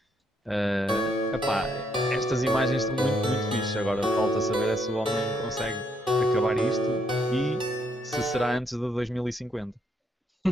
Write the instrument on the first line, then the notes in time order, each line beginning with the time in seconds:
harpsichord
0.89 A2 C#5
1.42 C#3 E5
1.94 B2 D5
2.47 A2 C#5
2.98 G#2 B4
3.24 A4
3.51 G#4
4.03 A2 F#4
4.54 B4
5.06 C#3 A4
5.57 G#4
6.07 B2 F#4
6.58 A2
7.09 B2 F#5
7.61 A5
8.13 D3 F#5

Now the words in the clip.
Uh, epá, estas imagens estão muito, muito fixe. Agora falta saber é se o homem consegue acabar isto e se será antes de 2050.